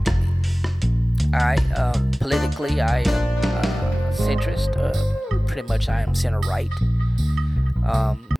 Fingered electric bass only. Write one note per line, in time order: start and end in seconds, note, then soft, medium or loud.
0.07 0.79 F1 loud
0.83 1.18 A#1 loud
1.20 1.55 D2 medium
1.57 1.76 C2 medium
1.77 1.94 A#1 medium
1.95 2.13 C2 medium
2.32 2.50 D2 loud
2.70 2.88 D2 medium
2.90 3.05 C2 medium
3.06 3.77 A#1 medium
3.82 4.17 F1 medium
4.19 4.54 G#1 medium
4.56 4.75 G1 medium
4.76 4.93 F1 medium
4.94 5.12 G1 medium
5.31 5.50 G#1 medium
5.69 5.87 G#1 medium
5.88 6.05 G1 medium
6.07 6.77 F1 medium
6.81 7.16 A#1 medium
7.19 7.54 D2 medium
7.56 7.74 C2 medium
7.76 7.92 A#1 medium
7.93 8.12 C2 medium
8.31 8.36 D2 loud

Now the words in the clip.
to me. I um, politically I am uh, centrist. Uh, pretty much I am center right. Um,